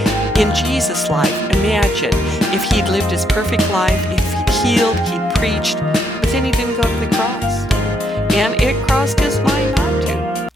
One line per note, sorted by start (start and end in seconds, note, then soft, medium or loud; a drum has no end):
0.00 0.35 F3 medium
0.00 0.38 G#3 medium
0.00 0.37 C4 medium
0.00 0.42 C4 medium
0.00 0.36 D#4 medium
0.00 0.36 F4 medium
0.00 0.42 G#4 medium
0.06 0.28 G#1 medium
0.06 0.68 D#4 medium
0.06 0.38 G5 medium
0.06 snare loud
0.06 closed hi-hat medium
0.35 0.80 D#2 medium
0.35 0.65 F3 medium
0.35 1.30 G3 medium
0.35 1.30 A#3 medium
0.35 1.30 D#4 medium
0.35 1.31 F4 medium
0.35 0.67 F5 medium
0.35 kick medium
0.35 closed hi-hat medium
0.65 3.62 F3 medium
0.65 1.54 D#5 loud
0.65 closed hi-hat medium
0.94 2.71 A#3 medium
0.94 closed hi-hat medium
1.11 1.21 D#3 medium
1.24 1.82 F4 medium
1.24 snare loud
1.24 closed hi-hat medium
1.53 1.75 D#2 medium
1.53 2.12 G4 medium
1.53 2.38 A#4 loud
1.53 kick medium
1.53 closed hi-hat medium
1.83 2.12 F4 medium
1.83 kick medium
1.83 closed hi-hat medium
2.11 2.34 D#2 medium
2.11 2.69 G3 medium
2.11 2.71 A#3 medium
2.11 2.70 D#4 medium
2.11 2.28 F4 medium
2.11 2.71 G4 medium
2.11 kick medium
2.11 closed hi-hat medium
2.28 2.77 G4 medium
2.41 3.59 F4 medium
2.41 2.73 G5 loud
2.41 snare loud
2.41 closed hi-hat medium
2.70 2.93 F2 medium
2.70 2.78 G3 medium
2.70 3.65 C4 medium
2.70 2.99 C4 medium
2.70 3.66 D#4 medium
2.70 3.66 F4 medium
2.70 3.00 F5 medium
2.70 kick loud
2.70 closed hi-hat medium
2.77 3.68 G#3 medium
3.00 3.22 F2 medium
3.00 3.28 C4 medium
3.00 4.14 D#5 loud
3.00 closed hi-hat medium
3.30 5.05 C4 medium
3.30 kick medium
3.30 closed hi-hat medium
3.46 3.68 F2 medium
3.59 4.18 D#4 medium
3.59 snare loud
3.59 closed hi-hat medium
3.88 4.10 F2 medium
3.88 4.46 G#4 medium
3.88 kick medium
3.88 closed hi-hat medium
4.18 4.40 F2 medium
4.18 4.77 D#4 medium
4.18 4.66 G#5 loud
4.18 kick medium
4.18 closed hi-hat medium
4.47 5.15 G#3 medium
4.47 5.16 C4 medium
4.47 5.16 D#4 medium
4.47 5.16 F4 medium
4.47 5.42 G#4 medium
4.47 muted fingered electric bass stroke soft
4.47 kick medium
4.47 closed hi-hat medium
4.63 4.73 G2 medium
4.63 4.77 G5 loud
4.76 5.94 D#4 medium
4.76 5.04 G5 medium
4.76 muted fingered electric bass stroke soft
4.76 snare loud
4.76 closed hi-hat medium
4.93 5.03 F2 medium
5.06 5.28 F3 medium
5.06 5.42 C4 medium
5.06 5.38 F5 medium
5.06 closed hi-hat medium
5.35 5.58 D#2 medium
5.35 7.70 F3 medium
5.35 6.25 G3 medium
5.35 6.26 A#3 medium
5.35 6.26 D#4 medium
5.35 6.26 F4 medium
5.35 6.24 D#5 loud
5.35 kick loud
5.35 closed hi-hat medium
5.65 7.40 A#3 medium
5.65 closed hi-hat medium
5.81 5.91 D#3 medium
5.94 6.11 D#4 medium
5.94 snare loud
5.94 closed hi-hat medium
6.11 6.53 F4 soft
6.24 6.46 D#2 medium
6.24 6.82 G4 medium
6.24 7.08 A#4 medium
6.24 kick medium
6.24 closed hi-hat medium
6.53 6.70 D#4 medium
6.53 kick medium
6.53 closed hi-hat medium
6.70 7.11 F4 medium
6.82 7.05 D#2 medium
6.82 7.51 G3 medium
6.82 7.51 A#3 medium
6.82 7.51 D#4 medium
6.82 7.51 F4 medium
6.82 7.77 G4 medium
6.82 kick medium
6.82 closed hi-hat medium
7.12 8.29 F4 medium
7.12 7.26 G5 loud
7.12 snare loud
7.12 closed hi-hat medium
7.42 7.64 G1 medium
7.42 7.77 A#3 medium
7.42 7.55 F5 medium
7.42 closed hi-hat medium
7.70 7.93 G#1 medium
7.70 9.77 F3 medium
7.70 8.61 G#3 medium
7.70 8.61 C4 medium
7.70 8.61 D#4 medium
7.70 8.61 F4 medium
7.70 8.62 D#5 loud
7.70 kick loud
7.70 closed hi-hat medium
8.00 9.83 C4 medium
8.00 closed hi-hat medium
8.17 8.39 G#1 medium
8.30 8.88 D#4 medium
8.30 snare loud
8.30 closed hi-hat medium
8.59 8.81 G#1 medium
8.59 9.17 G#4 medium
8.59 9.48 A#4 medium
8.59 kick medium
8.59 closed hi-hat medium
8.89 9.11 G#2 medium
8.89 9.47 D#4 medium
8.89 kick medium
8.89 closed hi-hat medium
9.17 9.76 G#3 medium
9.17 9.77 C4 medium
9.17 9.75 D#4 medium
9.17 9.76 F4 medium
9.17 9.83 G#4 medium
9.17 kick medium
9.17 closed hi-hat medium
9.34 9.44 G#2 medium
9.47 9.69 G#1 medium
9.47 10.09 D#4 medium
9.47 9.79 C5 medium
9.47 snare loud
9.47 closed hi-hat medium
9.76 10.21 D#2 loud
9.76 10.06 F3 medium
9.76 10.49 G3 medium
9.76 10.49 A#3 medium
9.76 10.49 D#4 medium
9.76 10.49 F4 medium
9.76 10.09 A#4 medium
9.76 kick medium
9.76 closed hi-hat medium
10.06 10.49 F3 medium
10.06 10.49 F5 medium
10.06 closed hi-hat medium
10.35 10.49 A#3 medium
10.35 closed hi-hat medium